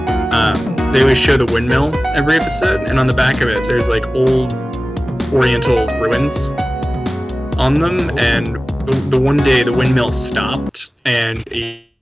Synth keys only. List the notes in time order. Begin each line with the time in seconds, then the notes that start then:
0.08 A#3 D#4 F4
0.32 A#3 D#4 F#4
0.78 A#3 D#4 F#4
9.38 G#3 C#4 F#4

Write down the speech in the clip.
um, they always show the windmill every episode, and on the back of it, there's like old Oriental ruins on them. Oh. And the, the one day the windmill stopped, and a,